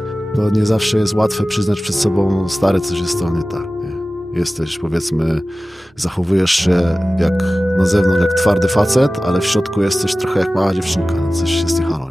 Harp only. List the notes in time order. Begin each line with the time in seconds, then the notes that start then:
Already playing: B1 F#2
1.92 C#2
3.12 G#2
6.58 E2 F#3
6.63 G#3 B3
6.69 E4
8.71 A2 A3
8.77 B3 C4
8.82 E4
10.82 E2 G#3
10.88 B3 C#4
10.93 E4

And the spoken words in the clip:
To nie zawsze jest łatwe przyznać przed sobą, stare coś jest to nie tak, nie? Jesteś, powiedzmy, zachowujesz się jak na zewnątrz, jak twardy facet, ale w środku jesteś trochę jak mała dziewczynka. No coś jest nie halo,